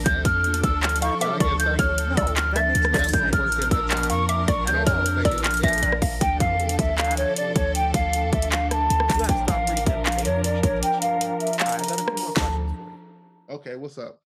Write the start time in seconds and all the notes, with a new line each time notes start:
Already playing: D4
0.06 D2 F3 A4 G6, kick, closed hi-hat
0.25 F2 F6, kick, closed hi-hat
0.44 E2, closed hi-hat
0.54 closed hi-hat
0.63 D2 E6, kick, closed hi-hat
0.83 F6, clap, closed hi-hat
0.89 closed hi-hat
0.96 closed hi-hat
1.02 F5 C#6, closed hi-hat
1.21 E5 D6, closed hi-hat
1.40 D2 D5 C#6, kick, closed hi-hat
1.59 G6, closed hi-hat
1.79 D2 C#5 F6, kick, closed hi-hat
1.98 closed hi-hat
2.08 E2
2.17 D2 D5 E6, kick, closed hi-hat
2.27 closed hi-hat
2.36 F6, clap, closed hi-hat
2.56 E5 A6, cross-stick, closed hi-hat
2.75 D2, closed hi-hat
2.85 cross-stick
2.94 D2 D5, kick, clap, closed hi-hat, open hi-hat
2.99 closed hi-hat
3.04 closed hi-hat
3.09 closed hi-hat
3.13 A#1 D4 A#4 G6, kick, closed hi-hat
3.33 A1 F6, kick, closed hi-hat
3.52 closed hi-hat
3.62 closed hi-hat
3.71 A#1 E6, kick, closed hi-hat
3.90 F6, clap, closed hi-hat
3.97 closed hi-hat
4.03 closed hi-hat
4.10 F2 F5 C#6, closed hi-hat
4.29 E5 D6, closed hi-hat
4.48 A#1 D5 C#6, kick, closed hi-hat
4.67 D2 G6, closed hi-hat
4.86 F2 C#5 F6, kick, closed hi-hat
5.06 closed hi-hat
5.25 A#1 D5 E6, kick, closed hi-hat
5.31 closed hi-hat
5.38 closed hi-hat
5.44 F6, clap, closed hi-hat
5.51 closed hi-hat
5.54 closed hi-hat
5.57 closed hi-hat
5.63 A#1 E5 A#6, kick, closed hi-hat
5.68 closed hi-hat
5.73 closed hi-hat
5.78 closed hi-hat
5.83 A#1 D5, closed hi-hat
5.92 cross-stick
6.02 A#1 F5, kick, open hi-hat
6.21 D2 F3 D4 A4 G5, kick, closed hi-hat
6.40 F2 F5, kick, closed hi-hat
6.59 E2, closed hi-hat
6.69 closed hi-hat
6.79 D2 E5, kick, closed hi-hat
6.98 F5, clap, closed hi-hat
7.04 closed hi-hat
7.11 closed hi-hat
7.17 C#5, closed hi-hat
7.36 D5, closed hi-hat
7.56 D2 C#5, kick, closed hi-hat
7.75 G5, closed hi-hat
7.94 D2 F5, kick, closed hi-hat
8.13 closed hi-hat
8.23 E2
8.33 D2 E5, kick, closed hi-hat
8.42 closed hi-hat
8.52 F5, clap, closed hi-hat
8.71 A5, cross-stick, closed hi-hat
8.90 D2, closed hi-hat
9.00 cross-stick
9.10 D2, kick, clap, closed hi-hat, open hi-hat
9.14 closed hi-hat
9.19 closed hi-hat
9.24 closed hi-hat
9.29 A#1 A#4 G5, kick, closed hi-hat
9.48 A1 F5, kick, closed hi-hat
9.67 closed hi-hat
9.77 closed hi-hat
9.86 A#1 E5, kick, closed hi-hat
10.06 F5, clap, closed hi-hat
10.12 closed hi-hat
10.19 closed hi-hat
10.25 F2 C#5, closed hi-hat
10.44 D5, closed hi-hat
10.63 A#1 C#5, kick, closed hi-hat
10.83 G5, closed hi-hat
11.01 F5, closed hi-hat
11.21 closed hi-hat
11.40 E5, closed hi-hat
11.47 closed hi-hat
11.53 closed hi-hat
11.59 F5, clap, closed hi-hat
11.66 closed hi-hat
11.69 closed hi-hat
11.72 closed hi-hat
11.79 A#5, closed hi-hat
11.84 closed hi-hat
11.88 closed hi-hat
11.93 closed hi-hat
11.98 closed hi-hat
12.08 cross-stick
12.17 open hi-hat
12.36 D2 F3 D4 A4 A5, kick, snare, clap